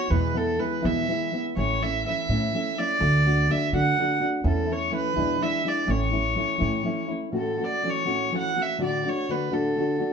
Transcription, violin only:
0.00 0.12 C#5 medium
0.10 0.38 B4 medium
0.37 0.60 A4 medium
0.59 0.87 B4 medium
0.86 1.40 E5 medium
1.56 1.84 C#5 medium
1.83 2.06 E5 medium
2.06 2.80 E5 medium
2.78 3.53 D5 medium
3.51 3.73 E5 medium
3.75 4.25 F#5 medium
4.45 4.73 A4 medium
4.72 4.94 C#5 medium
4.95 5.44 B4 medium
5.42 5.69 E5 medium
5.68 5.91 D5 medium
5.90 7.11 C#5 medium
7.37 7.65 A4 medium
7.64 7.91 D5 medium
7.89 8.35 C#5 medium
8.37 8.63 F#5 medium
8.62 8.82 E5 medium
8.83 9.10 D5 medium
9.09 9.32 C#5 medium
9.31 9.55 B4 medium
9.53 10.07 A4 medium

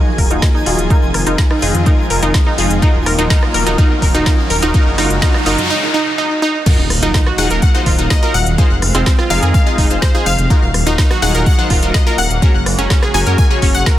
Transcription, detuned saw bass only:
0.18 0.28 D#1 medium
0.31 0.39 D#1 medium
0.66 0.76 D#1 medium
0.79 0.87 D#1 medium
1.03 1.11 F1 medium
1.14 1.24 F1 medium
1.27 1.36 F1 medium
1.62 1.72 F1 medium
1.75 1.84 F2 medium
2.10 2.20 F1 medium
2.23 2.32 F1 medium
2.58 2.68 F1 medium
2.71 2.80 F1 medium
2.95 3.03 D#1 medium
3.06 3.16 D#1 loud
3.19 3.27 D#1 medium
3.54 3.64 D#1 loud
3.67 3.75 D#1 medium
4.02 4.12 D#1 loud
4.14 4.23 D#1 medium
4.50 4.60 D#1 medium
4.62 4.71 D#1 medium
4.87 4.95 F#1 medium
4.98 5.08 F#1 medium
5.11 5.19 F#1 medium
5.46 5.56 F#1 loud
5.59 5.67 F#2 medium
6.79 6.88 D#1 medium
6.90 7.00 D#1 medium
7.03 7.12 D#1 medium
7.38 7.48 D#1 medium
7.51 7.60 D#1 medium
7.86 7.96 D#1 loud
7.99 8.07 D#1 medium
8.34 8.44 D#1 medium
8.47 8.55 D#1 medium
8.70 8.79 F1 medium
8.82 8.92 F1 loud
8.95 9.03 F1 medium
9.30 9.40 F1 loud
9.43 9.51 F2 medium
9.78 9.88 F1 loud
9.91 9.99 F1 medium
10.26 10.36 F1 loud
10.39 10.48 F1 medium
10.63 10.72 D#1 medium
10.74 10.84 D#1 loud
10.87 10.95 D#1 medium
11.22 11.32 D#1 loud
11.35 11.43 D#1 medium
11.70 11.80 D#1 loud
11.82 11.91 D#1 medium
12.18 12.28 D#1 medium
12.31 12.39 D#1 medium
12.55 12.63 F#1 medium
12.66 12.76 F#1 loud
12.79 12.87 F#1 medium
13.14 13.24 F#1 medium
13.27 13.35 F#2 medium
13.62 13.72 F#1 loud
13.75 13.84 F#1 medium

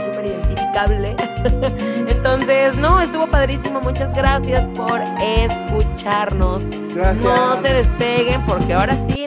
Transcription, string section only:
0.00 1.47 C3 medium
0.00 1.47 A#3 medium
0.00 1.47 G4 medium
1.48 4.24 C#3 medium
1.48 4.24 B3 medium
1.48 4.23 F4 medium
4.28 6.41 F#3 medium
4.28 6.41 A#3 medium
4.28 6.40 F4 medium
6.41 8.56 D#3 medium
6.41 8.56 G#3 medium
6.41 9.16 F4 medium
8.58 9.16 C3 medium
8.58 9.16 A#3 medium

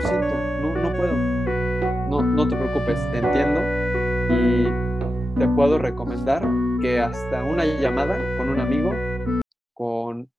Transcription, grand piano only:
0.05 0.62 D4 medium
0.75 1.04 F#4 medium
1.11 1.39 B3 medium
1.47 2.04 F#4 medium
2.18 2.46 B3 medium
2.53 2.81 F#4 medium
2.88 3.17 C#3 medium
3.24 3.81 D4 medium
3.94 4.23 F#4 medium
4.30 4.58 B3 medium
4.65 5.22 F#4 medium
5.36 5.65 B3 medium
5.72 6.00 F#4 medium
6.07 6.35 C#4 medium
6.42 6.99 B3 medium
7.13 7.42 A4 medium
7.49 7.77 D4 medium
7.84 8.41 F#4 medium
8.56 8.84 B3 medium
8.91 9.19 F#4 medium
9.26 9.42 B3 medium

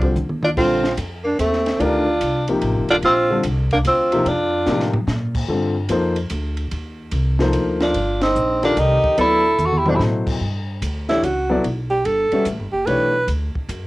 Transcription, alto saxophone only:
0.00 0.17 F3 medium
0.44 0.50 F4 medium
0.58 0.96 F4 loud
1.26 1.38 D4 medium
1.39 1.82 C4 medium
1.80 2.48 F4 medium
2.91 2.96 F4 medium
3.04 3.42 F4 loud
3.73 3.79 D4 medium
3.87 4.28 F4 medium
4.28 4.95 F4 medium
7.81 8.19 F4 medium
8.23 8.61 D#4 medium
8.64 8.80 F4 medium
8.78 9.18 G4 medium
9.19 9.65 A4 loud
9.65 9.80 A4 medium
9.78 9.90 G4 medium
9.89 9.96 F#4 medium
9.95 10.00 G4 medium
11.09 11.25 E4 medium
11.24 11.64 F#4 medium
11.90 12.07 G4 medium
12.06 12.46 A4 medium
12.72 12.88 G4 medium
12.86 13.28 B4 medium

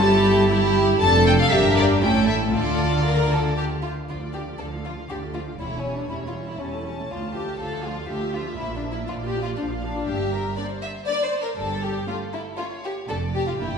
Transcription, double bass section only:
0.00 0.97 G1 loud
1.02 1.48 F1 loud
1.52 2.01 G1 loud
2.02 2.54 A1 medium
2.53 3.89 D2 medium
4.09 4.54 D2 soft
4.60 5.04 D2 soft
5.10 5.54 D2 soft
5.59 6.03 E1 medium
6.10 6.54 E1 soft
6.60 7.03 E1 soft
7.09 7.53 D2 medium
7.59 8.03 D2 soft
8.09 8.52 D2 medium
8.58 9.02 A#1 medium
9.08 9.52 A#1 medium
9.57 10.01 A#1 medium
10.07 10.49 G1 medium
11.57 11.99 G1 medium
13.08 13.50 F1 medium
13.59 13.78 G1 medium

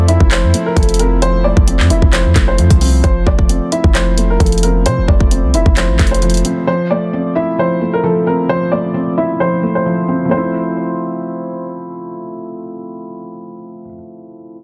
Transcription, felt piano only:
0.00 0.30 F3 medium
0.00 0.52 A3 medium
0.00 0.98 C4 medium
0.09 1.22 E4 loud
0.31 0.75 F3 medium
0.54 1.43 A3 medium
0.76 1.20 F3 medium
0.99 1.65 C4 medium
1.22 2.11 F3 medium
1.45 2.34 A3 medium
1.67 2.80 C4 medium
1.90 3.04 E4 loud
2.13 2.57 F3 medium
2.36 3.04 A3 medium
2.59 3.02 F3 medium
2.81 3.04 C4 medium
3.04 3.94 F3 medium
3.27 4.16 A3 medium
3.49 4.62 C4 medium
3.72 4.86 E4 medium
3.95 4.38 F3 medium
4.17 5.07 A3 medium
4.40 4.84 F3 medium
4.63 5.30 C4 medium
4.86 5.75 F3 medium
5.09 5.98 A3 medium
5.31 6.44 C4 medium
5.54 6.68 E4 medium
5.77 6.21 F3 medium
5.99 6.68 A3 medium
6.22 6.66 F3 medium
6.45 6.68 C4 medium
6.67 7.57 F3 medium
6.91 7.80 A3 medium
7.13 8.25 C4 medium
7.36 8.49 E4 medium
7.58 8.02 F3 medium
7.81 8.70 A3 medium
8.03 8.48 F3 medium
8.27 8.93 C4 medium
8.49 9.38 F3 medium
8.72 9.62 A3 medium
8.94 10.07 C4 medium
9.18 10.31 E4 medium
9.40 9.84 F3 medium
9.63 10.28 A3 medium
9.86 10.24 F3 medium
10.08 10.31 C4 medium
10.25 13.81 F3 medium
10.25 13.85 A3 medium
10.33 13.89 C4 medium
10.33 13.93 E4 medium

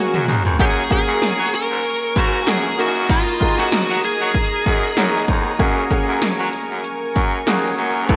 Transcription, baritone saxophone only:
0.14 0.25 F#2 medium
0.28 0.41 D#2 medium
0.45 0.56 F2 medium
0.60 0.83 F#2 loud
1.08 1.18 F#2 medium
1.22 1.29 F#3 soft
1.39 1.49 F#3 medium
1.70 1.81 G#2 medium
2.16 2.48 G#2 medium
2.47 2.70 F#2 medium
2.78 3.25 F#2 medium
3.58 3.69 F#2 medium
3.72 3.79 F#3 soft
3.90 4.00 F#3 medium
4.21 4.31 F#3 medium
4.66 4.89 F#2 medium
4.97 5.20 F#2 medium
5.28 5.52 F2 medium
5.59 5.83 F#2 loud
6.08 6.18 F#2 loud
6.22 6.29 F#3 soft
6.39 6.50 F#3 medium
6.70 6.81 F#2 medium
7.16 7.39 F#2 medium
7.46 7.70 D#2 medium
7.78 8.11 F#2 medium
8.09 8.16 A2 loud

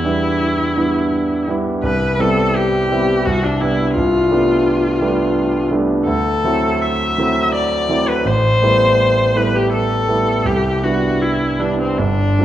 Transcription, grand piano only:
0.00 1.86 E2 soft
0.05 0.72 G3 soft
0.05 0.72 B3 soft
0.05 0.72 D4 soft
0.05 0.72 E4 soft
0.76 1.44 G3 soft
0.76 1.44 B3 soft
0.76 1.44 D4 soft
0.76 1.44 E4 soft
1.48 1.80 G3 soft
1.48 1.80 B3 soft
1.48 1.81 D4 soft
1.48 1.81 E4 soft
1.83 2.19 C2 soft
2.19 2.86 G3 soft
2.19 2.86 B3 soft
2.19 2.87 C4 soft
2.19 2.87 E4 soft
2.91 3.22 G3 soft
2.91 3.23 B3 soft
2.91 3.23 C4 soft
2.91 3.23 E4 soft
3.27 3.60 C2 soft
3.61 3.93 G3 soft
3.61 3.93 B3 soft
3.61 3.93 D4 soft
3.97 4.30 C2 soft
4.31 4.97 G3 soft
4.31 4.97 A3 soft
4.31 4.97 B3 soft
4.31 4.97 D4 soft
5.01 5.66 G3 soft
5.01 5.67 A3 soft
5.01 5.67 B3 soft
5.01 5.67 D4 soft
5.71 6.02 G3 soft
5.71 6.03 A3 soft
5.71 6.03 B3 soft
5.71 6.03 D4 soft
6.06 6.43 D2 soft
6.44 7.14 F#3 soft
6.44 7.14 A3 soft
6.44 7.15 C4 soft
6.44 7.15 E4 soft
7.18 7.85 F#3 soft
7.18 7.85 A3 soft
7.18 7.86 C4 soft
7.18 7.86 E4 soft
7.89 8.22 F#3 soft
7.89 8.23 A3 soft
7.89 8.23 C4 soft
7.89 8.23 E4 soft
8.25 8.61 A1 soft
8.62 9.31 G3 soft
8.62 9.31 A3 soft
8.62 9.31 B3 soft
8.62 9.31 E4 soft
9.35 10.04 G3 soft
9.35 10.04 A3 soft
9.35 10.05 B3 soft
9.35 10.05 E4 soft
10.08 10.41 G3 soft
10.08 10.42 A3 soft
10.08 10.42 B3 soft
10.08 10.42 E4 soft
10.45 10.81 C2 soft
10.83 11.55 G3 soft
10.83 11.55 B3 soft
10.83 11.56 D4 soft
10.83 11.56 E4 soft
11.59 11.94 G3 soft
11.59 11.94 B3 soft
11.59 11.94 D4 soft
11.59 11.95 E4 soft
11.99 12.37 G1 soft
12.38 12.44 G3 soft
12.38 12.44 A3 soft
12.38 12.44 C4 soft
12.38 12.44 F4 soft

